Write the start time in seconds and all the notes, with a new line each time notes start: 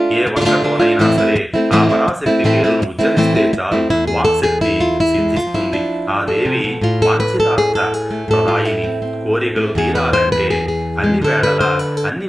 Already playing: A3 D4 F4
0.26 muted nylon-string guitar stroke
0.36 D3 A3 D4 F4
0.41 A3 D4 F4
0.45 D3 A3 D4 F4
0.62 D3 A3 D4 F4
0.80 A3 D4 F4
0.99 A2 E3 A3 C4 E4
1.18 A3 C4 E4
1.36 muted nylon-string guitar stroke
1.54 A3 C4 E4
1.71 A2 E3 A3 C4 E4
1.89 A3 C4 E4
2.08 muted nylon-string guitar stroke
2.26 A3 C4 E4
2.44 A2 E3 A3 C4 E4
2.64 A3 C4 E4
2.82 muted nylon-string guitar stroke
2.99 A3 C4 E4
3.16 A2 E3 A3 C4 E4
3.35 A3 C4 E4
3.53 muted nylon-string guitar stroke
3.72 A3 C4 E4
3.90 E2 E4
4.07 G#4
4.25 A4
4.43 G#4
4.61 E4
4.80 F4
5.00 E4
5.18 G#3
5.36 D3 F4
5.47 F3
5.54 E4
5.73 D4
6.28 A4
6.45 C3
6.64 B2
6.82 A2 F4
7.02 A4
7.20 B4
7.40 A4
7.58 G#4
7.75 A4
7.94 G#4
8.10 A3
8.28 A2 A4
8.48 F4
8.65 E4
8.84 C4
9.02 C4
9.56 A3
9.75 E2 G#4
9.95 B4
10.13 C5
10.32 B4
10.50 G#4
10.68 G#4
11.04 G#3
11.22 D3 A4
11.43 B4
11.61 C5
11.79 B4
11.97 A4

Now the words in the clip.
ఏ వంకతోనైనా సరే ఆ పరాశక్తి పేరును ఉచ్చరిస్తే చాలు వాక్శక్తి సిద్ధిస్తుంది. ఆ దేవి వాంఛితార్థ ప్రదాయిని. కోరికలు తీరాలంటే అన్ని వేళల అన్ని